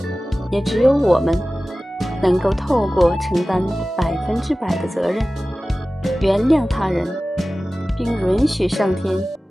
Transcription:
0.00 0.13 F#2 medium
0.00 0.47 A3 medium
0.00 0.47 C#4 medium
0.00 0.47 D4 medium
0.00 0.47 F#4 medium
0.00 0.70 A4 loud
0.32 0.78 B1 medium
0.32 kick medium
0.32 closed hi-hat soft
0.66 0.87 B2 medium
0.66 0.87 F#3 medium
0.66 1.14 A3 medium
0.66 0.88 A3 medium
0.66 1.14 B3 medium
0.66 1.14 D4 medium
0.66 0.88 D4 medium
0.66 1.14 F#4 medium
0.66 snare loud
0.66 closed hi-hat medium
0.71 1.03 D5 medium
0.83 1.27 D2 medium
0.99 open hi-hat medium
1.04 1.70 E5 medium
1.33 1.63 F#1 medium
1.33 1.81 A3 medium
1.33 1.81 C#4 medium
1.33 1.81 E4 medium
1.33 1.81 G#4 medium
1.33 kick loud
1.33 closed hi-hat medium
1.67 2.25 F#5 medium
1.67 closed hi-hat soft
2.00 2.52 A1 medium
2.00 2.22 F#2 medium
2.00 2.22 E3 medium
2.00 2.49 A3 medium
2.00 2.22 A3 medium
2.00 2.49 C#4 medium
2.00 2.22 C#4 medium
2.00 2.49 E4 medium
2.00 2.49 G#4 medium
2.00 snare medium
2.00 closed hi-hat medium
2.30 2.35 G#5 medium
2.30 closed hi-hat soft
2.39 2.71 A5 loud
2.52 2.95 C#2 medium
2.52 kick medium
2.67 3.16 A3 medium
2.67 3.16 C#4 medium
2.67 3.16 E4 medium
2.67 3.16 G#4 medium
2.67 closed hi-hat medium
2.72 3.04 B5 medium
3.01 3.31 C#2 medium
3.01 kick medium
3.01 closed hi-hat medium
3.05 3.71 A5 medium
3.34 3.56 F#2 medium
3.34 3.56 E3 medium
3.34 3.83 G#3 medium
3.34 3.83 A3 medium
3.34 3.56 A3 medium
3.34 3.83 C#4 medium
3.34 3.57 C#4 medium
3.34 3.83 E4 medium
3.34 snare loud
3.34 closed hi-hat medium
3.53 3.82 A1 medium
3.68 4.04 E5 medium
3.68 open hi-hat medium
4.01 4.47 C#2 medium
4.01 4.50 A3 medium
4.01 4.50 C#4 medium
4.01 4.50 E4 medium
4.01 4.50 G#4 medium
4.01 4.67 F#5 loud
4.01 kick loud
4.01 closed hi-hat medium
4.36 snare soft
4.36 closed hi-hat medium
4.54 muted fingered electric bass stroke soft
4.68 4.84 F#2 medium
4.68 4.90 F#2 medium
4.68 4.91 E3 medium
4.68 5.17 A3 medium
4.68 4.91 A3 medium
4.68 5.17 C#4 medium
4.68 4.91 C#4 medium
4.68 5.17 E4 medium
4.68 5.17 G#4 medium
4.68 4.80 E5 medium
4.68 snare loud
4.68 closed hi-hat medium
5.03 6.07 E5 medium
5.03 muted fingered electric bass stroke soft
5.03 open hi-hat medium
5.20 5.50 C#2 medium
5.20 kick medium
5.35 5.84 A3 medium
5.35 5.84 C#4 medium
5.35 5.84 E4 medium
5.35 5.84 G#4 medium
5.35 closed hi-hat medium
5.70 6.15 F#1 medium
5.70 kick medium
5.70 closed hi-hat medium
6.03 6.24 F#2 medium
6.03 6.24 E3 medium
6.03 6.25 A3 medium
6.03 6.52 A3 medium
6.03 6.25 C#4 loud
6.03 6.52 C#4 medium
6.03 6.52 E4 medium
6.03 6.52 A4 medium
6.03 6.13 C5 medium
6.03 snare loud
6.03 closed hi-hat medium
6.21 6.65 A1 medium
6.21 kick medium
6.37 7.01 C#5 medium
6.37 closed hi-hat medium
6.70 7.00 D2 medium
6.70 7.19 A3 medium
6.70 7.19 C#4 medium
6.70 7.19 E4 medium
6.70 7.19 F#4 medium
6.70 kick loud
6.70 closed hi-hat medium
7.05 7.68 D5 medium
7.05 closed hi-hat soft
7.37 7.91 F#2 medium
7.37 7.86 C#3 medium
7.37 7.59 D3 medium
7.37 7.59 F#3 medium
7.37 7.86 A3 medium
7.37 7.59 A3 medium
7.37 7.60 C#4 medium
7.37 7.86 E4 medium
7.37 7.86 F#4 medium
7.37 snare loud
7.37 closed hi-hat medium
7.72 8.03 E5 medium
7.72 closed hi-hat soft
7.89 8.33 A1 medium
7.89 kick medium
8.04 8.53 A3 medium
8.04 8.53 C#4 medium
8.04 8.53 E4 medium
8.04 8.53 G#4 medium
8.04 8.38 F#5 medium
8.04 closed hi-hat medium
8.38 8.68 A1 medium
8.38 kick medium
8.38 snare soft
8.38 closed hi-hat medium
8.71 8.93 D3 medium
8.71 8.93 F#3 medium
8.71 9.20 A3 medium
8.71 8.94 A3 medium
8.71 9.20 C#4 medium
8.71 8.94 C#4 medium
8.71 9.20 E4 medium
8.71 9.20 F#4 medium
8.71 snare medium
8.71 closed hi-hat medium
8.76 9.05 C#5 medium
8.90 9.20 F#2 medium
9.06 9.19 C#5 medium
9.06 open hi-hat medium
9.19 9.35 D5 medium

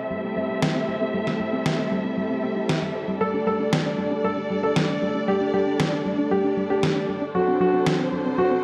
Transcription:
0.00 7.31 G3 medium
0.00 3.18 A3 medium
0.00 3.17 C4 medium
0.00 3.18 C4 medium
0.00 3.18 E4 medium
0.00 3.18 G4 medium
0.00 8.64 A4 medium
0.00 3.17 E5 medium
0.11 0.21 G3 medium
0.24 0.36 C4 medium
0.36 0.47 G3 medium
0.49 0.56 C4 medium
0.62 0.73 G3 medium
0.62 snare loud
0.75 0.88 C4 medium
0.88 0.99 G3 medium
1.01 1.07 C4 medium
1.14 1.25 G3 medium
1.27 1.39 C4 medium
1.27 snare soft
1.40 1.50 G3 medium
1.53 1.59 C4 medium
1.66 1.76 G3 medium
1.66 snare loud
1.79 1.91 C4 medium
1.92 2.02 G3 medium
2.05 2.11 C4 medium
2.18 2.28 G3 medium
2.30 2.42 C4 medium
2.43 2.54 C4 medium
2.56 2.63 E4 medium
2.69 2.82 G4 loud
2.69 snare loud
2.82 2.93 G3 medium
2.95 3.06 C5 medium
3.08 3.20 G3 medium
3.21 3.31 G3 medium
3.21 7.32 A3 medium
3.21 7.32 D4 medium
3.21 8.64 D4 medium
3.21 7.32 G4 medium
3.21 3.41 A4 medium
3.21 7.32 A4 medium
3.21 7.31 D5 medium
3.34 3.46 D4 medium
3.47 3.57 G3 medium
3.47 3.77 A4 medium
3.60 3.66 D4 medium
3.73 3.83 G3 medium
3.73 snare loud
3.85 3.98 D4 medium
3.98 4.09 G3 medium
4.11 4.18 D4 medium
4.24 4.35 G3 medium
4.24 4.55 A4 medium
4.37 4.50 D4 medium
4.50 4.61 G3 medium
4.63 4.69 D4 medium
4.63 5.18 A4 medium
4.76 4.87 G3 medium
4.76 snare loud
4.89 5.01 D4 medium
5.02 5.13 G3 medium
5.15 5.21 D4 medium
5.28 5.38 G3 medium
5.28 5.48 G4 medium
5.41 5.53 D4 medium
5.54 5.64 G3 medium
5.54 5.84 G4 medium
5.67 5.73 D4 medium
5.80 5.90 G3 medium
5.80 snare loud
5.93 6.05 D4 medium
6.05 6.16 G3 medium
6.18 6.25 D4 medium
6.31 6.42 G3 medium
6.31 6.62 G4 medium
6.44 6.57 D4 medium
6.57 6.68 G3 medium
6.70 6.76 D4 medium
6.70 7.24 G4 medium
6.83 6.93 G3 medium
6.83 snare loud
6.96 7.08 D4 medium
7.09 7.19 G3 medium
7.22 7.28 D4 medium
7.35 8.64 F#3 medium
7.35 7.45 F#3 medium
7.35 8.64 C4 medium
7.35 8.64 D4 medium
7.35 8.64 F#4 medium
7.35 7.55 F#4 medium
7.35 8.64 A4 medium
7.35 8.64 C5 medium
7.48 7.60 C4 medium
7.60 7.71 F#3 medium
7.60 7.91 F#4 medium
7.73 7.80 C4 medium
7.86 7.97 F#3 medium
7.86 snare loud
7.99 8.12 C4 medium
8.12 8.23 F#3 medium
8.25 8.32 C4 medium
8.38 8.49 F#3 medium
8.38 8.64 F#4 medium
8.51 8.63 C4 medium

